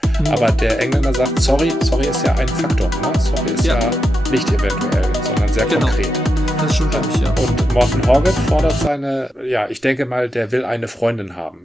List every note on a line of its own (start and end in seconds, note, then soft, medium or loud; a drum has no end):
0.03 3.55 E3 medium
0.03 3.55 G3 medium
0.03 7.10 B3 medium
0.03 0.08 E4 loud
0.03 1.79 G4 medium
0.03 kick loud
0.03 closed hi-hat medium
0.14 0.25 E5 loud
0.14 closed hi-hat medium
0.25 0.33 E4 loud
0.25 closed hi-hat medium
0.37 0.44 B3 medium
0.37 closed hi-hat medium
0.48 0.58 E4 loud
0.48 kick loud
0.48 closed hi-hat medium
0.59 0.63 F#4 loud
0.59 closed hi-hat medium
0.70 0.77 E4 medium
0.70 closed hi-hat medium
0.81 0.91 E4 medium
0.81 closed hi-hat medium
0.92 0.97 E4 loud
0.92 kick loud
0.92 closed hi-hat medium
1.03 1.14 E5 loud
1.03 closed hi-hat medium
1.14 1.22 B4 loud
1.14 closed hi-hat medium
1.26 1.33 B3 medium
1.26 closed hi-hat medium
1.37 1.47 E4 loud
1.37 kick loud
1.37 closed hi-hat medium
1.48 1.52 G4 medium
1.48 closed hi-hat medium
1.59 1.66 E5 medium
1.59 closed hi-hat medium
1.70 1.80 E4 medium
1.70 closed hi-hat medium
1.81 1.85 E4 loud
1.81 7.10 F#4 medium
1.81 kick loud
1.81 closed hi-hat medium
1.92 1.97 E4 medium
1.92 closed hi-hat medium
2.03 2.11 B4 loud
2.03 closed hi-hat medium
2.14 2.22 B3 medium
2.14 closed hi-hat medium
2.25 2.36 E5 loud
2.25 kick loud
2.25 closed hi-hat medium
2.37 2.41 G4 medium
2.37 closed hi-hat medium
2.48 2.55 E5 medium
2.48 closed hi-hat medium
2.59 2.69 E4 medium
2.59 closed hi-hat medium
2.70 2.77 E4 medium
2.70 kick loud
2.70 closed hi-hat medium
2.81 2.85 E4 medium
2.81 closed hi-hat medium
2.92 2.99 B4 loud
2.92 closed hi-hat medium
3.03 3.11 D#4 loud
3.03 closed hi-hat soft
3.14 3.25 E5 loud
3.14 kick loud
3.14 closed hi-hat medium
3.25 3.30 G4 medium
3.25 closed hi-hat soft
3.37 3.44 E5 medium
3.37 closed hi-hat medium
3.48 3.58 E4 medium
3.48 closed hi-hat medium
3.59 7.11 D#3 medium
3.59 7.11 F#3 medium
3.59 3.63 D#4 loud
3.59 kick loud
3.59 closed hi-hat medium
3.70 3.80 D#5 loud
3.70 closed hi-hat soft
3.81 3.88 D#4 loud
3.81 closed hi-hat medium
3.92 3.99 B3 medium
3.92 closed hi-hat soft
4.03 4.14 D#4 loud
4.03 kick loud
4.03 closed hi-hat medium
4.14 4.19 F#4 loud
4.14 closed hi-hat soft
4.25 4.33 D#4 medium
4.25 closed hi-hat medium
4.37 4.47 D#4 medium
4.37 closed hi-hat soft
4.48 4.52 D#4 loud
4.48 kick loud
4.48 closed hi-hat medium
4.59 4.69 D#5 loud
4.59 closed hi-hat soft
4.70 4.77 B4 loud
4.70 closed hi-hat medium
4.81 4.88 B3 medium
4.81 closed hi-hat soft
4.92 5.03 D#4 loud
4.92 kick loud
4.92 closed hi-hat medium
5.03 5.08 F#4 medium
5.03 closed hi-hat soft
5.14 5.22 D#5 medium
5.14 closed hi-hat medium
5.26 5.36 D#4 medium
5.26 closed hi-hat medium
5.37 5.41 D#4 loud
5.37 kick loud
5.37 closed hi-hat medium
5.48 5.52 D#4 medium
5.48 closed hi-hat soft
5.59 5.66 B4 loud
5.59 closed hi-hat medium
5.70 5.77 B3 medium
5.70 closed hi-hat soft
5.81 5.92 D#5 loud
5.81 kick loud
5.81 closed hi-hat medium
5.92 5.97 F#4 medium
5.92 closed hi-hat soft
6.03 6.11 D#5 medium
6.03 closed hi-hat medium
6.14 6.24 D#4 medium
6.14 closed hi-hat soft
6.25 6.33 D#4 medium
6.25 kick loud
6.25 closed hi-hat medium
6.37 6.41 D#4 medium
6.37 closed hi-hat soft
6.48 6.55 B4 loud
6.48 closed hi-hat medium
6.59 6.66 D#4 loud
6.59 closed hi-hat soft
6.70 6.81 D#5 loud
6.70 kick loud
6.70 closed hi-hat medium
6.81 6.85 F#4 medium
6.81 closed hi-hat soft
6.92 6.99 D#5 medium
6.92 closed hi-hat medium
7.03 7.14 D#4 medium
7.03 closed hi-hat soft
7.14 8.87 E3 medium
7.14 8.87 A3 medium
7.14 8.87 C4 medium
7.14 7.19 E4 loud
7.14 8.87 G4 medium
7.14 kick loud
7.14 closed hi-hat medium
7.25 7.34 A1 medium
7.25 7.36 E5 loud
7.25 closed hi-hat soft
7.37 7.45 A1 loud
7.37 7.44 E4 loud
7.37 open hi-hat loud
7.48 7.56 A1 medium
7.48 7.55 B3 medium
7.48 closed hi-hat soft
7.59 7.69 E4 loud
7.59 kick loud
7.59 closed hi-hat medium
7.70 7.78 A1 medium
7.70 7.80 G4 medium
7.70 closed hi-hat soft
7.81 7.89 A1 loud
7.81 7.88 E4 medium
7.81 open hi-hat loud
7.92 8.00 A1 medium
7.92 8.02 E4 medium
7.92 closed hi-hat soft
8.03 8.08 E4 loud
8.03 kick loud
8.03 closed hi-hat medium
8.14 8.22 A1 medium
8.14 8.25 E5 loud
8.14 closed hi-hat soft
8.25 8.34 A1 loud
8.25 8.33 B4 loud
8.25 open hi-hat loud
8.36 8.45 A1 medium
8.36 8.44 B3 medium
8.36 closed hi-hat soft
8.48 8.58 E4 loud
8.48 kick loud
8.48 closed hi-hat medium
8.59 8.67 B1 medium
8.59 8.63 G4 medium
8.59 closed hi-hat soft
8.70 8.78 A1 loud
8.70 8.77 E5 medium
8.70 open hi-hat loud
8.81 8.87 A1 medium
8.81 8.87 E4 medium
8.81 closed hi-hat medium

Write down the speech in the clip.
Mhm. Aber der Engländer sagt, sorry, sorry ist ja ein Faktum, ne? Sorry ist ja, ja nicht eventuell, sondern sehr genau. konkret. Das ist schon durch, ja. Und Morton Horget fordert seine, ja, ich denke mal, der will eine Freundin haben.